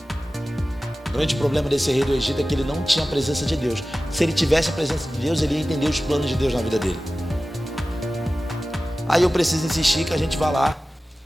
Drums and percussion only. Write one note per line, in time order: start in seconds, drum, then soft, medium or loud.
0.10 kick loud
0.10 clap loud
0.10 closed hi-hat medium
0.10 cabasa soft
0.22 closed hi-hat soft
0.22 cabasa soft
0.34 closed hi-hat medium
0.34 cabasa medium
0.46 closed hi-hat medium
0.46 cabasa soft
0.58 kick loud
0.58 closed hi-hat medium
0.58 cabasa soft
0.70 closed hi-hat soft
0.70 cabasa soft
0.82 clap medium
0.82 closed hi-hat medium
0.82 cabasa medium
0.94 closed hi-hat medium
0.94 cabasa soft
1.06 kick loud
1.06 clap loud
1.06 closed hi-hat soft
1.06 high tom medium
1.06 cabasa soft
1.18 closed hi-hat soft
1.18 high tom medium
1.18 cabasa soft
1.30 closed hi-hat medium
1.30 mid tom medium
1.30 cabasa medium
1.42 closed hi-hat medium
1.42 mid tom medium
1.42 cabasa soft
1.54 kick loud
1.54 closed hi-hat medium
1.54 cabasa soft
1.66 closed hi-hat soft
1.66 cabasa soft
1.78 closed hi-hat medium
1.78 cabasa medium
1.90 closed hi-hat soft
1.90 cabasa soft
2.02 kick loud
2.02 clap loud
2.02 closed hi-hat medium
2.02 cabasa soft
2.14 closed hi-hat soft
2.14 cabasa soft
2.26 closed hi-hat medium
2.26 cabasa medium
2.38 closed hi-hat medium
2.38 cabasa soft
2.50 kick loud
2.50 closed hi-hat medium
2.50 cabasa soft
2.62 closed hi-hat soft
2.62 cabasa soft
2.74 closed hi-hat medium
2.74 cabasa medium
2.86 closed hi-hat medium
2.86 cabasa soft
2.98 kick loud
2.98 clap loud
2.98 closed hi-hat medium
2.98 cabasa soft
3.10 closed hi-hat soft
3.10 cabasa soft
3.22 closed hi-hat medium
3.22 cabasa medium
3.34 closed hi-hat medium
3.34 cabasa soft
3.46 kick loud
3.46 closed hi-hat medium
3.46 cabasa soft
3.58 closed hi-hat soft
3.58 cabasa soft
3.70 closed hi-hat medium
3.70 cabasa medium
3.82 closed hi-hat medium
3.82 cabasa soft
3.94 kick loud
3.94 clap loud
3.94 closed hi-hat medium
3.94 cabasa soft
4.06 closed hi-hat soft
4.06 cabasa soft
4.18 closed hi-hat medium
4.18 cabasa medium
4.30 closed hi-hat medium
4.30 cabasa soft
4.42 kick loud
4.42 closed hi-hat medium
4.42 cabasa soft
4.54 closed hi-hat soft
4.54 cabasa soft
4.66 clap medium
4.66 closed hi-hat medium
4.66 cabasa medium
4.78 closed hi-hat medium
4.78 cabasa soft
4.90 kick loud
4.90 clap loud
4.90 closed hi-hat soft
4.90 cabasa soft
5.02 closed hi-hat soft
5.02 cabasa soft
5.14 closed hi-hat medium
5.14 cabasa medium
5.26 closed hi-hat medium
5.26 cabasa soft
5.38 kick loud
5.38 closed hi-hat soft
5.38 cabasa soft
5.50 closed hi-hat soft
5.50 cabasa soft
5.62 closed hi-hat medium
5.62 cabasa medium
5.74 closed hi-hat soft
5.74 cabasa soft
5.86 kick loud
5.86 clap loud
5.86 closed hi-hat soft
5.86 cabasa soft
5.98 closed hi-hat soft
5.98 cabasa soft
6.10 closed hi-hat medium
6.10 cabasa medium
6.22 closed hi-hat medium
6.22 cabasa soft
6.34 kick loud
6.34 closed hi-hat soft
6.34 cabasa soft
6.46 closed hi-hat soft
6.46 cabasa soft
6.58 closed hi-hat medium
6.58 cabasa medium
6.70 closed hi-hat medium
6.70 cabasa soft
6.82 kick loud
6.82 clap loud
6.82 closed hi-hat soft
6.82 cabasa soft
6.94 closed hi-hat soft
6.94 cabasa soft
7.06 closed hi-hat medium
7.06 cabasa medium
7.18 closed hi-hat soft
7.18 cabasa soft
7.30 kick loud
7.30 closed hi-hat soft
7.30 cabasa soft
7.42 closed hi-hat soft
7.42 cabasa soft
7.54 closed hi-hat medium
7.54 cabasa medium
7.66 closed hi-hat medium
7.66 cabasa soft
7.78 kick loud
7.78 clap loud
7.78 closed hi-hat soft
7.78 cabasa soft
7.90 closed hi-hat soft
7.90 cabasa soft
8.02 closed hi-hat medium
8.02 cabasa medium
8.14 closed hi-hat soft
8.14 cabasa soft
8.26 kick loud
8.26 closed hi-hat soft
8.26 cabasa soft
8.38 closed hi-hat soft
8.38 cabasa soft
8.50 clap medium
8.50 closed hi-hat medium
8.50 cabasa medium
8.62 closed hi-hat medium
8.62 cabasa soft
8.74 kick loud
8.74 clap loud
8.74 closed hi-hat soft
8.74 cabasa soft
8.86 closed hi-hat soft
8.86 cabasa soft
8.98 closed hi-hat medium
8.98 cabasa medium
9.10 closed hi-hat soft
9.10 cabasa soft
9.22 kick loud
9.22 closed hi-hat soft
9.22 cabasa soft
9.34 closed hi-hat soft
9.34 cabasa soft
9.46 closed hi-hat medium
9.46 cabasa medium
9.58 closed hi-hat soft
9.58 cabasa soft
9.70 kick loud
9.70 clap loud
9.70 closed hi-hat soft
9.70 cabasa soft
9.82 closed hi-hat soft
9.82 cabasa soft
9.94 closed hi-hat medium
9.94 cabasa medium
10.06 closed hi-hat medium
10.06 cabasa soft
10.18 kick loud
10.18 closed hi-hat medium
10.18 cabasa soft
10.30 closed hi-hat soft
10.30 cabasa soft
10.42 closed hi-hat medium
10.42 cabasa medium
10.54 closed hi-hat medium
10.54 cabasa soft
10.66 kick loud
10.66 clap loud
10.66 closed hi-hat soft
10.66 cabasa soft